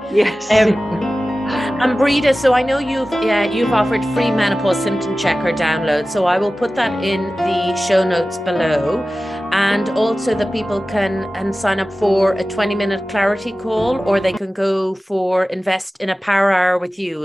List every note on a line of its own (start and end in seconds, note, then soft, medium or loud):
0.00 0.48 C#2 medium
0.00 0.55 C4 medium
0.00 0.55 C#4 medium
0.00 0.26 G#4 soft
0.00 0.55 C#5 medium
0.00 0.55 F5 soft
0.00 0.55 C6 medium
0.26 0.52 G#4 soft
0.50 2.05 G#1 medium
0.50 1.03 G#3 medium
0.76 1.19 A#5 medium
1.01 1.56 C4 medium
1.01 1.46 F5 medium
1.29 1.72 A#5 medium
1.53 3.11 D4 medium
1.53 1.98 C5 medium
1.83 2.09 G#4 medium
2.08 3.61 A#1 medium
2.35 2.77 A#5 soft
2.60 3.02 F5 medium
2.87 3.29 A#5 medium
3.12 3.65 E4 loud
3.12 3.56 C5 medium
3.39 3.66 G4 medium
3.63 5.22 C2 medium
3.63 4.18 C4 loud
3.91 4.34 A5 medium
4.16 4.71 D4 loud
4.16 4.61 E5 medium
4.47 4.89 A5 medium
4.71 5.25 E4 medium
4.71 5.15 D5 soft
4.98 5.26 G4 medium
5.23 6.84 D2 medium
5.23 6.88 D4 loud
5.52 5.96 A5 soft
5.77 6.23 E5 medium
6.06 6.50 A5 soft
6.32 6.77 B4 medium
6.60 6.88 F#4 soft
6.84 8.54 F#2 medium
6.84 7.42 C#4 medium
7.12 7.59 A#5 medium
7.38 7.98 F4 loud
7.38 7.87 F5 medium
7.68 8.17 A#5 medium
7.96 8.26 F#4 medium
7.96 8.46 A#4 soft
8.27 8.58 F#4 soft
8.56 10.29 D#2 medium
8.56 9.72 D#4 medium
8.86 9.32 C#6 soft
9.15 9.62 F5 medium
9.43 9.91 C#6 soft
9.71 10.32 C4 medium
9.71 10.21 A#4 soft
10.01 10.32 G4 soft
10.30 13.76 F#1 medium
10.30 12.05 A#3 medium
10.61 11.08 C6 soft
10.89 11.36 F5 soft
11.17 11.64 C6 soft
11.45 11.93 A#4 soft
11.76 12.24 F#4 soft
12.01 13.78 F#3 medium
12.01 12.53 F5 soft
12.34 12.82 A#4 soft
12.63 13.11 C6 soft
12.92 13.40 F5 soft
13.21 13.68 A#4 soft
13.51 13.80 F#4 soft
13.76 14.37 G#1 medium
13.76 14.35 F3 medium
14.05 14.37 C6 soft
14.34 14.37 G#3 medium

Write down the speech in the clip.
Yes. Um, and Breda, so I know you've yeah you've offered free menopause symptom checker download. So I will put that in the show notes below, and also that people can and sign up for a twenty minute clarity call, or they can go for invest in a power hour with you.